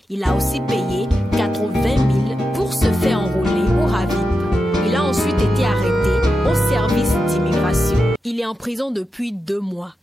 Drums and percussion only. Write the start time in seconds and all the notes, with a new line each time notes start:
0.25 kick, closed hi-hat
0.47 closed hi-hat
0.68 cross-stick, closed hi-hat
0.89 kick, closed hi-hat
1.11 kick, closed hi-hat
1.32 cross-stick, closed hi-hat
1.53 closed hi-hat
1.75 kick, closed hi-hat
1.96 kick, cross-stick, closed hi-hat
2.18 closed hi-hat
2.39 closed hi-hat
2.60 kick, closed hi-hat
2.81 kick, cross-stick, closed hi-hat
3.03 closed hi-hat
3.25 closed hi-hat
3.45 kick, cross-stick, closed hi-hat
3.67 kick, closed hi-hat
3.88 closed hi-hat
4.10 cross-stick, closed hi-hat
4.31 kick, closed hi-hat
4.52 kick, closed hi-hat
4.73 cross-stick, closed hi-hat
4.95 closed hi-hat
5.16 kick, closed hi-hat
5.37 kick, cross-stick, closed hi-hat
5.59 closed hi-hat
5.80 closed hi-hat
6.01 kick, closed hi-hat
6.22 kick, cross-stick, closed hi-hat
6.44 closed hi-hat
6.66 closed hi-hat
6.87 kick, cross-stick, closed hi-hat
7.08 kick, closed hi-hat
7.30 closed hi-hat
7.51 cross-stick, closed hi-hat
7.73 kick, closed hi-hat
7.94 kick, closed hi-hat